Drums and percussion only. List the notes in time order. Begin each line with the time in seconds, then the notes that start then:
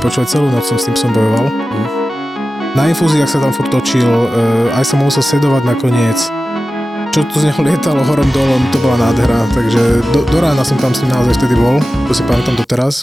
8.23 kick, crash
8.48 open hi-hat
8.73 snare, open hi-hat, tambourine
8.99 open hi-hat
9.25 kick, open hi-hat
9.50 kick, open hi-hat
9.76 snare, open hi-hat, tambourine
9.89 kick
10.02 snare, open hi-hat
10.28 kick, open hi-hat
10.53 open hi-hat
10.79 snare, open hi-hat, tambourine
11.05 open hi-hat
11.30 kick, open hi-hat
11.56 kick, open hi-hat
11.81 snare, open hi-hat, tambourine
11.94 kick
12.07 snare, open hi-hat
12.32 kick, crash
12.58 open hi-hat